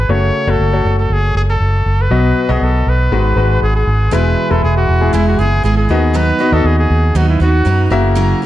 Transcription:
0.00 0.11 G#2 medium
0.00 0.11 D#3 soft
0.00 0.11 G#3 medium
0.00 0.10 F#4 medium
0.00 0.12 G#4 medium
0.00 0.11 B4 medium
0.00 0.12 B4 medium
0.09 0.30 F#1 medium
0.09 0.81 C#3 soft
0.09 0.38 A3 medium
0.09 0.38 F#4 medium
0.09 0.39 C#5 medium
0.09 0.51 C#5 medium
0.47 0.58 F#1 medium
0.47 0.67 A3 medium
0.47 0.67 F#4 medium
0.47 0.99 A4 medium
0.47 0.67 C#5 medium
0.59 0.80 F#1 medium
0.73 1.50 A3 medium
0.73 1.50 F#4 soft
0.73 1.50 C#5 medium
0.85 1.06 F#1 medium
0.99 1.15 A4 medium
1.10 1.31 F#1 medium
1.10 1.36 G#4 medium
1.35 1.56 F#1 medium
1.35 1.42 G#4 medium
1.50 2.03 A4 medium
1.60 1.81 F#1 medium
1.86 2.07 F#1 medium
2.01 2.52 B4 medium
2.10 2.32 B1 medium
2.10 2.83 B2 medium
2.10 2.83 F#3 soft
2.10 2.40 B3 medium
2.10 2.40 F#4 medium
2.10 2.40 D#5 medium
2.49 2.60 B1 medium
2.49 3.12 B3 medium
2.49 3.11 F#4 medium
2.49 2.66 G#4 medium
2.49 3.12 D#5 medium
2.61 2.82 B1 medium
2.61 2.91 A4 medium
2.87 3.08 B1 medium
2.87 3.63 B4 medium
3.11 3.33 G#1 medium
3.11 3.84 G#2 medium
3.11 3.84 D#3 medium
3.11 3.32 G#3 medium
3.11 3.32 F#4 medium
3.11 3.32 B4 medium
3.36 3.57 G#1 medium
3.36 3.95 G#3 medium
3.36 3.95 F#4 medium
3.36 3.95 B4 medium
3.62 3.83 G#1 medium
3.62 3.75 G#4 medium
3.76 4.15 G#4 medium
3.87 4.08 G#1 medium
4.11 4.34 E1 medium
4.11 4.85 B2 medium
4.11 5.12 E3 medium
4.11 5.12 G#3 medium
4.11 4.42 G#3 medium
4.11 5.13 B3 medium
4.11 4.42 E4 medium
4.11 5.13 E4 medium
4.11 5.13 G#4 medium
4.11 4.42 B4 medium
4.11 4.53 B4 loud
4.51 4.61 E1 medium
4.51 4.89 G#3 medium
4.51 4.89 E4 medium
4.51 4.63 A4 medium
4.51 4.89 B4 medium
4.64 4.84 E1 loud
4.64 4.76 G#4 medium
4.77 5.15 F#4 medium
4.89 5.09 E1 medium
5.01 5.78 G#3 medium
5.01 5.78 E4 medium
5.01 5.78 G#4 medium
5.13 5.34 E1 medium
5.13 5.39 E3 medium
5.13 5.39 G#3 medium
5.13 5.39 B3 medium
5.13 5.27 E4 medium
5.13 5.39 E4 medium
5.13 5.37 G#4 medium
5.28 5.40 F#4 medium
5.39 5.60 F#1 medium
5.39 5.63 B3 soft
5.39 5.64 E4 soft
5.39 5.64 G#4 soft
5.39 5.64 G#4 medium
5.63 5.85 G#1 medium
5.63 5.89 G#3 medium
5.63 5.90 B3 medium
5.63 5.90 E4 medium
5.63 5.76 G#4 medium
5.63 5.88 G#4 medium
5.77 6.18 G#4 medium
5.89 6.31 D#2 medium
5.89 6.62 D#3 medium
5.89 6.31 B3 medium
5.89 6.13 B3 soft
5.89 6.14 D#4 soft
5.89 6.31 F#4 medium
5.89 6.14 B4 soft
5.89 6.31 D#5 medium
6.14 6.40 D#3 medium
6.14 6.40 F#3 medium
6.14 6.40 B3 medium
6.14 6.39 D#4 medium
6.14 6.38 B4 medium
6.14 6.55 B4 medium
6.39 6.50 B3 medium
6.39 7.15 B3 soft
6.39 7.15 D#4 medium
6.39 6.50 F#4 medium
6.39 7.15 B4 medium
6.39 6.50 D#5 medium
6.52 6.63 D#2 loud
6.52 7.29 B3 medium
6.52 7.30 F#4 medium
6.52 6.68 A4 medium
6.52 7.29 D#5 medium
6.64 6.85 D#2 medium
6.64 6.79 G#4 medium
6.79 7.18 G#4 medium
6.90 7.11 D#2 medium
7.15 7.36 D#2 medium
7.15 7.41 D#3 medium
7.15 7.41 F#3 medium
7.15 7.41 B3 medium
7.15 7.40 D#4 medium
7.15 7.29 F#4 medium
7.15 7.39 B4 medium
7.29 7.41 E4 medium
7.40 7.61 D#2 medium
7.40 7.64 B3 soft
7.40 7.65 D#4 soft
7.40 7.89 F#4 medium
7.40 7.66 B4 medium
7.65 7.87 F#2 medium
7.65 7.91 F#3 medium
7.65 7.91 B3 medium
7.65 7.91 D#4 medium
7.65 7.90 B4 medium
7.90 8.33 F#1 medium
7.90 8.45 C#3 medium
7.90 8.42 A#3 medium
7.90 8.15 C#4 soft
7.90 8.15 E4 soft
7.90 8.42 F#4 medium
7.90 8.16 A#4 soft
7.90 8.42 E5 medium
8.15 8.41 F#3 medium
8.15 8.42 C#4 medium
8.15 8.42 E4 medium
8.15 8.41 A#4 medium
8.42 8.45 A#4 soft

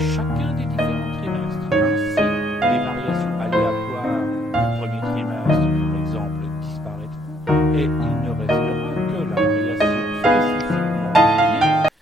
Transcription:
0.00 1.69 D#2 soft
0.00 0.79 A#4 medium
0.29 1.09 A#2 soft
0.79 1.54 A#3 soft
0.79 1.72 D#5 medium
1.27 1.73 F#3 soft
1.72 3.51 G#2 medium
1.72 2.18 C#5 medium
2.17 2.91 G#3 soft
2.17 2.63 D#5 medium
2.62 3.36 B3 soft
2.62 3.54 F5 medium
3.08 3.54 F3 soft
3.52 4.51 A2 medium
3.52 4.54 C5 medium
4.04 4.50 C4 soft
4.04 4.51 D#4 soft
4.54 5.48 A#2 soft
4.54 5.51 F5 medium
5.02 5.47 B3 soft
5.02 5.47 D4 soft
5.45 7.42 D#2 soft
5.45 7.43 F#3 soft
5.45 7.43 A#3 soft
5.45 7.44 D#4 soft
5.45 6.99 D#5 medium
7.47 9.35 D#2 soft
7.47 8.46 D#4 soft
7.47 8.46 F#4 soft
7.47 8.49 A#4 medium
8.00 8.78 A#2 soft
8.49 9.22 A#3 soft
8.49 9.35 F#4 soft
8.49 9.36 A#4 soft
8.49 9.39 D#5 medium
8.96 9.39 F#3 soft
9.37 11.10 G#2 soft
9.37 9.81 C#5 medium
9.80 10.51 G#3 soft
9.80 10.24 D#5 medium
10.24 10.97 B3 soft
10.24 11.11 G#4 medium
10.24 11.11 B4 medium
10.24 11.14 F5 medium
10.70 11.15 F3 medium
11.15 11.88 A2 medium
11.15 11.37 D#5 medium
11.15 11.37 F5 medium
11.15 11.38 A5 loud
11.38 11.61 F5 medium
11.61 11.88 D#3 soft
11.61 11.84 G5 medium
11.84 11.88 D#5 medium

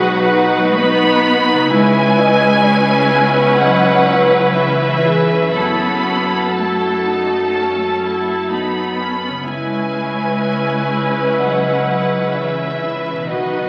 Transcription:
0.00 1.67 B1 medium
0.00 1.64 B2 medium
0.00 0.77 F#3 medium
0.00 1.57 B3 soft
0.00 1.66 D#4 medium
0.00 1.70 D#4 soft
0.00 0.29 F#4 medium
0.00 1.67 F#4 medium
0.00 1.72 F#4 soft
0.00 1.67 B4 medium
0.00 0.76 F#5 medium
0.30 1.69 D#4 medium
0.76 1.70 B3 loud
0.76 1.68 B5 loud
1.54 5.44 C#3 medium
1.58 5.48 B3 medium
1.62 5.47 C#4 medium
1.67 5.55 C#4 medium
1.67 5.52 E4 medium
1.67 5.51 E4 medium
1.67 5.52 B4 medium
1.67 3.58 G#5 loud
1.71 5.53 C#2 medium
1.71 3.56 G#3 loud
1.71 2.17 E4 medium
2.19 2.65 D#5 medium
2.66 3.12 C#4 medium
3.12 3.59 B3 medium
3.58 4.54 F#3 loud
3.58 4.06 D#5 medium
3.58 4.55 F#5 medium
4.06 4.55 C#4 medium
4.54 5.56 E3 medium
4.54 5.04 E4 medium
4.54 5.54 E5 medium
5.04 5.42 G#4 medium
5.40 9.30 F#2 soft
5.44 9.34 A3 soft
5.48 9.38 C#4 soft
5.53 9.25 F#2 medium
5.53 6.53 B3 medium
5.53 6.44 C#4 medium
5.53 9.42 E4 soft
5.53 6.44 E4 medium
5.53 9.28 A4 medium
5.53 6.55 B5 medium
5.57 8.97 F#4 medium
6.54 8.51 A3 medium
6.54 7.01 E4 medium
6.54 8.50 A5 medium
7.04 7.53 D#4 medium
7.52 8.01 C#4 medium
8.02 8.51 E4 medium
8.49 9.49 B3 medium
8.49 8.99 D#4 medium
8.49 9.46 B5 medium
8.99 9.46 C#4 soft
9.29 13.19 C#3 soft
9.34 13.16 B3 soft
9.39 13.28 C#4 soft
9.43 13.25 C#4 medium
9.43 13.31 E4 soft
9.43 13.24 E4 medium
9.48 13.26 C#2 medium
9.48 11.36 G#3 medium
9.48 11.36 E4 medium
9.48 13.25 B4 medium
9.48 11.37 G#5 medium
11.39 12.35 F#3 medium
11.39 12.34 D#5 medium
11.39 12.35 F#5 medium
12.35 13.28 E3 medium
12.35 12.83 C#4 soft
12.35 13.30 E5 medium
12.82 13.29 E4 soft
13.12 13.69 B2 soft
13.17 13.69 B3 soft
13.21 13.69 D#4 soft
13.26 13.69 D#3 medium
13.26 13.69 D#4 soft
13.26 13.69 F#4 soft
13.26 13.69 F#4 medium
13.30 13.69 B1 medium
13.30 13.69 B4 medium
13.30 13.69 D#5 medium

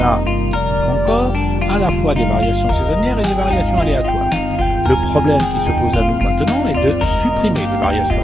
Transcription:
0.00 0.25 F1 medium
0.00 0.51 C3 medium
0.00 0.52 G3 medium
0.00 2.66 A#3 medium
0.00 0.26 D#4 medium
0.00 0.49 D#4 medium
0.00 0.23 D#5 medium
0.26 0.52 G1 medium
0.26 0.54 F4 medium
0.53 0.92 F1 loud
0.53 2.68 D3 medium
0.53 2.68 G3 medium
0.53 6.98 F4 medium
0.53 1.07 A#4 medium
0.53 1.58 D5 loud
0.94 1.85 F1 medium
1.08 1.35 G4 medium
1.35 1.61 D4 medium
1.61 1.87 F4 medium
1.89 2.40 F1 medium
1.89 2.16 F4 medium
2.16 2.42 D#4 medium
2.16 2.74 F5 medium
2.42 2.68 G1 medium
2.42 2.70 F4 medium
2.69 3.08 F1 loud
2.69 6.98 D#3 medium
2.69 6.98 G#3 medium
2.69 8.22 C4 medium
2.69 3.23 A#4 medium
2.69 3.28 D#5 loud
2.69 kick medium
2.69 floor tom medium
3.10 4.28 G#1 medium
3.24 3.51 G#4 medium
3.24 3.54 G5 medium
3.24 snare medium
3.50 3.77 D#4 medium
3.50 3.82 F5 loud
3.50 floor tom medium
3.78 4.03 F4 medium
3.78 4.09 D#5 medium
3.78 kick medium
3.78 floor tom medium
4.05 4.31 F4 medium
4.05 4.35 G5 loud
4.32 4.58 G1 medium
4.32 4.58 D#4 medium
4.32 4.62 F5 medium
4.32 snare medium
4.59 4.85 G1 medium
4.59 4.86 F4 medium
4.59 4.87 G5 loud
4.59 kick medium
4.59 floor tom medium
4.85 5.24 F1 loud
4.85 5.39 A#4 medium
4.85 5.12 G#5 loud
4.85 floor tom medium
5.15 5.44 G#5 medium
5.26 6.17 F1 medium
5.40 5.67 G#4 medium
5.40 5.96 G5 loud
5.40 snare medium
5.67 5.93 D#4 medium
5.67 floor tom medium
5.93 6.20 F4 medium
5.93 6.78 F5 loud
5.93 kick medium
5.93 floor tom medium
6.21 6.76 F1 medium
6.21 6.47 F4 medium
6.21 kick medium
6.47 6.74 D#4 medium
6.47 snare medium
6.74 7.00 G1 medium
6.74 7.02 F4 medium
6.74 7.05 D5 medium
6.74 floor tom medium
7.01 7.40 F1 loud
7.01 8.22 D#3 medium
7.01 8.22 A#3 medium
7.01 8.22 G4 medium
7.01 7.55 A#4 medium
7.01 7.59 D#5 medium
7.01 kick loud
7.01 floor tom medium
7.43 8.22 G1 medium
7.56 7.83 G4 medium
7.56 7.86 F5 medium
7.56 snare loud
7.83 8.10 D#4 medium
7.83 8.12 G5 loud
7.83 floor tom medium
8.10 8.22 F4 medium
8.10 8.22 D#5 medium
8.10 kick medium
8.10 floor tom medium

